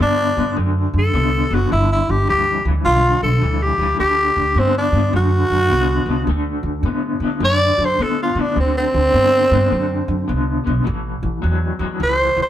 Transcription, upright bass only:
0.00 0.27 G2 medium
0.37 0.52 G2 medium
0.56 0.84 F#2 medium
0.94 1.09 F#2 medium
1.14 1.42 C2 medium
1.50 1.66 F#1 medium
1.72 1.99 G1 medium
2.09 2.24 G1 medium
2.29 2.56 D2 medium
2.65 2.80 D2 medium
2.85 3.13 B1 medium
3.22 3.38 B1 medium
3.42 3.70 D2 medium
3.78 3.94 D2 medium
3.99 4.27 D2 medium
4.36 4.52 D2 medium
4.55 4.83 G2 medium
4.92 5.08 G2 medium
5.13 5.41 F#2 medium
5.50 5.66 F#2 medium
5.70 5.98 C2 medium
6.06 6.22 C2 medium
6.27 6.55 D2 medium
6.63 6.79 D2 medium
6.83 7.11 A2 medium
7.20 7.36 A2 medium
7.40 7.69 F#2 medium
7.78 7.94 F#2 medium
7.99 8.27 A2 medium
8.35 8.51 A2 medium
8.56 8.84 D2 medium
8.94 9.09 D2 medium
9.14 9.41 G2 medium
9.51 9.66 G2 medium
9.71 9.99 F#2 medium
10.08 10.23 F#2 medium
10.29 10.56 C2 medium
10.67 10.81 B1 medium
10.87 11.14 A1 medium
11.23 11.38 A1 medium
11.44 11.71 E2 medium
11.79 11.94 E2 medium
12.00 12.27 C#2 medium
12.37 12.49 C#2 medium

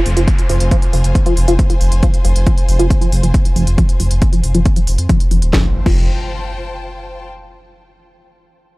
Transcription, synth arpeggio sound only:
0.17 0.20 F3 medium
0.50 0.57 F3 loud
0.71 0.76 F3 loud
0.93 0.96 F3 medium
1.26 1.34 F3 loud
1.48 1.53 F3 loud
1.70 1.73 F3 medium
2.03 2.10 F3 loud
2.24 2.30 F3 loud
2.46 2.50 F3 medium
2.79 2.87 F3 loud
3.01 3.06 F3 loud
3.23 3.26 F3 medium
3.56 3.63 F3 loud
3.78 3.83 F3 loud
4.00 4.03 F3 medium
4.33 4.40 F3 loud
4.55 4.60 F3 loud
4.76 4.80 F3 medium
5.09 5.17 F3 loud
5.31 5.36 F3 loud
5.53 5.65 F3 medium
5.86 6.06 F3 loud

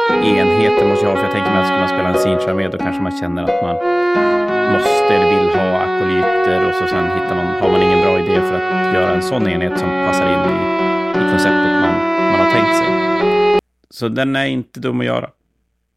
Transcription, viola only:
0.00 0.14 A#4 medium
0.12 1.13 G#4 medium
1.15 2.44 C#4 medium
3.81 4.46 F4 medium
4.50 4.87 F#4 medium
4.85 5.56 G#4 medium
5.54 7.63 F#4 medium
7.64 8.24 G#4 loud
8.29 8.38 G#4 medium
8.36 9.42 F#4 medium
9.71 9.80 D4 medium
9.78 10.49 C#4 medium
10.48 11.16 E4 medium
11.16 11.86 D4 medium
11.84 13.22 E4 medium
13.21 13.59 G#4 loud

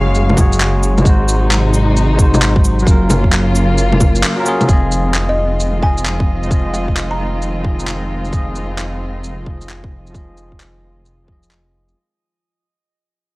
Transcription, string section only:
0.00 1.02 C#3 medium
0.00 1.02 F#3 medium
0.00 2.83 G#3 medium
0.00 1.03 F5 medium
1.05 2.86 C3 medium
1.05 4.65 F#3 medium
1.05 2.86 D#4 loud
2.87 4.67 C#3 medium
2.87 4.67 A#3 medium
2.87 4.67 F4 loud
4.68 11.92 D#3 medium
4.68 11.92 G#3 medium
4.68 11.92 C4 medium
4.68 11.92 F4 medium

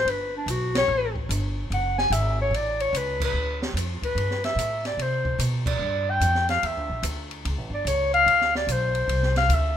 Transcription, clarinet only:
0.00 0.11 C5 medium
0.09 0.34 B4 medium
0.37 0.52 D4 medium
0.50 0.75 F#4 medium
0.77 1.14 C#5 medium
1.74 1.97 F#5 medium
1.98 2.14 G#5 medium
2.13 2.39 E5 medium
2.42 2.57 C#5 medium
2.55 2.83 D5 medium
2.81 2.99 C#5 medium
2.97 3.22 B4 medium
3.24 3.60 B4 medium
4.05 4.41 B4 medium
4.45 4.82 E5 medium
4.86 5.04 D5 medium
5.02 5.41 C5 medium
5.67 6.11 D5 medium
6.10 6.49 G5 loud
6.50 6.68 F5 medium
6.66 7.05 E5 medium
7.74 7.89 D5 medium
7.87 8.13 C#5 medium
8.14 8.51 F5 loud
8.56 8.73 D5 medium
8.72 9.37 C5 medium
9.38 9.56 F5 loud
9.54 9.76 E5 medium

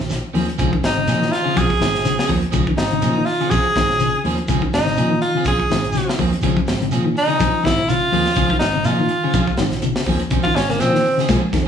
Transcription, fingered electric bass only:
0.00 0.21 A#1 medium
0.34 0.47 D#2 loud
0.59 0.71 C#2 medium
0.83 1.05 G#1 medium
1.07 1.29 A#2 medium
1.57 1.69 A#1 medium
1.81 1.93 G#1 medium
1.94 2.16 A#1 medium
2.29 2.41 D#2 loud
2.54 2.66 C#2 medium
2.78 3.00 G#1 medium
3.03 3.25 A#2 medium
3.52 3.63 A#1 medium
3.76 3.88 G#1 medium
3.90 4.11 A#1 medium
4.25 4.37 D#2 loud
4.48 4.60 C#2 medium
4.73 4.95 G#1 medium
4.98 5.19 A#2 medium
5.45 5.57 A#1 medium
5.71 5.83 G#1 medium
5.84 6.05 A#1 medium
6.19 6.31 D#2 loud
6.43 6.55 C#2 loud
6.68 6.89 G#1 medium
6.93 7.14 A#2 medium
7.40 7.52 A#1 medium
7.65 7.77 G#1 medium
7.78 7.99 A#1 medium
8.13 8.25 D#2 loud
8.37 8.49 C#2 medium
8.61 8.83 G#1 medium
8.85 9.07 A#2 medium
9.34 9.46 A#1 loud
9.58 9.70 G#1 medium
9.71 9.93 A#1 medium
10.07 10.19 D#2 loud
10.31 10.43 C#2 medium
10.55 10.77 G#1 medium
10.78 11.01 A#2 medium
11.29 11.41 A#2 medium
11.41 muted fingered electric bass stroke soft
11.53 11.65 F2 loud

